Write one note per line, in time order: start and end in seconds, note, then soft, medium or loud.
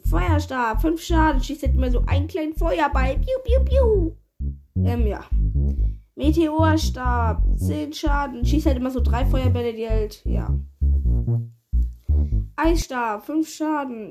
0.05 0.20 F1 medium
0.28 0.36 F2 medium
0.74 0.82 F1 medium
1.09 1.22 A#1 medium
1.32 1.39 D#1 medium
1.65 1.80 C2 medium
1.88 2.03 F1 loud
2.11 2.19 F2 medium
2.57 2.65 F1 medium
2.93 3.06 A#1 medium
3.16 3.22 D#1 medium
3.48 3.64 C2 medium
3.71 3.86 C#2 loud
3.94 4.02 G#1 medium
4.40 4.48 C#2 medium
4.76 4.89 F#2 medium
4.99 5.05 B1 medium
5.32 5.47 G#1 medium
5.55 5.70 C#2 loud
5.78 5.85 G#1 medium
6.23 6.31 C#2 medium
6.59 6.72 F#2 medium
6.82 6.88 B1 medium
7.05 7.11 B1 medium
7.15 7.30 E2 medium
7.38 7.53 F#1 loud
7.61 7.69 F#2 medium
8.07 8.14 F#1 medium
8.42 8.55 A#1 medium
8.65 8.71 C#2 medium
8.98 9.13 C#2 medium
9.21 9.36 F#1 loud
9.44 9.52 F#2 medium
9.90 9.98 F#1 medium
10.26 10.38 A#1 medium
10.48 10.55 C#2 medium
10.81 10.96 C#2 medium
11.04 11.19 A#1 loud
11.27 11.35 A#2 medium
11.73 11.81 A#1 medium
12.09 12.22 D2 medium
12.32 12.38 G#1 medium
12.65 12.80 F1 medium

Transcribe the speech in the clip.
Feuerstab, 5 Schaden, schießt halt immer so einen kleinen Feuerball. Piu, piu, piu. Ähm, ja. Meteorstab, 10 Schaden, schießt halt immer so drei Feuerbälle, die halt, ja. Eisstab, 5 Schaden.